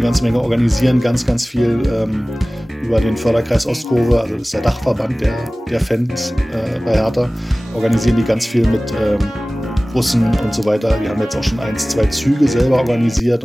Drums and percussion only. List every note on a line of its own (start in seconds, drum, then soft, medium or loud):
0.01 closed hi-hat soft
0.15 kick loud
0.15 snare loud
0.15 clap loud
0.29 closed hi-hat soft
0.43 closed hi-hat medium
0.57 closed hi-hat soft
0.71 kick loud
0.71 closed hi-hat medium
0.85 closed hi-hat medium
1.00 closed hi-hat medium
1.14 closed hi-hat medium
1.28 kick loud
1.28 snare loud
1.28 clap medium
1.42 closed hi-hat medium
1.56 closed hi-hat medium
1.70 closed hi-hat soft
1.84 kick loud
1.84 closed hi-hat medium
1.99 closed hi-hat medium
2.12 closed hi-hat medium
2.27 closed hi-hat soft
2.41 kick loud
2.41 snare loud
2.41 clap loud
2.55 closed hi-hat soft
2.69 closed hi-hat medium
2.84 closed hi-hat medium
2.98 kick loud
2.98 closed hi-hat medium
3.12 closed hi-hat medium
3.26 closed hi-hat medium
3.41 closed hi-hat soft
3.55 kick loud
3.55 snare loud
3.55 clap medium
3.69 closed hi-hat medium
3.83 closed hi-hat medium
3.97 closed hi-hat soft
4.11 kick loud
4.11 closed hi-hat medium
4.25 closed hi-hat medium
4.39 closed hi-hat medium
4.54 closed hi-hat soft
4.68 kick loud
4.68 snare loud
4.68 clap medium
4.82 closed hi-hat soft
4.96 closed hi-hat medium
5.10 closed hi-hat medium
5.24 kick loud
5.24 closed hi-hat medium
5.38 closed hi-hat medium
5.53 closed hi-hat medium
5.67 closed hi-hat medium
5.81 kick loud
5.81 snare loud
5.81 clap medium
5.95 closed hi-hat medium
6.10 closed hi-hat medium
6.24 closed hi-hat soft
6.38 kick loud
6.38 closed hi-hat medium
6.52 closed hi-hat medium
6.66 closed hi-hat medium
6.80 closed hi-hat soft
6.94 kick loud
6.94 snare loud
6.94 clap medium
7.09 closed hi-hat soft
7.23 open hi-hat medium
7.37 closed hi-hat medium
7.51 kick loud
7.51 crash loud
7.65 closed hi-hat medium
7.79 closed hi-hat medium
7.94 closed hi-hat medium
8.08 kick loud
8.08 snare loud
8.08 clap medium
8.22 closed hi-hat medium
8.36 closed hi-hat medium
8.50 closed hi-hat medium
8.64 kick loud
8.64 closed hi-hat loud
8.78 closed hi-hat medium
8.92 closed hi-hat medium
9.06 closed hi-hat soft
9.20 kick loud
9.20 snare loud
9.20 clap loud
9.35 closed hi-hat soft
9.49 closed hi-hat medium
9.63 closed hi-hat medium
9.77 kick loud
9.77 closed hi-hat loud
9.91 closed hi-hat medium
10.05 closed hi-hat medium
10.19 closed hi-hat medium
10.34 kick loud
10.34 snare loud
10.34 clap medium
10.48 closed hi-hat medium
10.62 closed hi-hat medium
10.76 closed hi-hat medium
10.90 kick loud
10.90 closed hi-hat loud
11.04 closed hi-hat medium
11.18 closed hi-hat medium
11.33 closed hi-hat soft
11.47 kick loud
11.47 snare loud
11.47 clap loud
11.61 closed hi-hat soft
11.75 closed hi-hat medium
11.89 closed hi-hat medium
12.03 kick loud
12.03 closed hi-hat medium
12.17 closed hi-hat medium
12.32 closed hi-hat medium
12.46 closed hi-hat medium
12.60 kick loud
12.60 snare loud
12.60 clap loud
12.74 closed hi-hat medium
12.89 closed hi-hat medium
13.03 closed hi-hat medium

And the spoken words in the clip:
ganze Menge, organisieren ganz, ganz viel ähm, über den Förderkreis Ostkurve, also ist der Dachverband der, der Fans äh, bei Hertha, organisieren die ganz viel mit ähm, Bussen und so weiter. Die haben jetzt auch schon eins, zwei Züge selber organisiert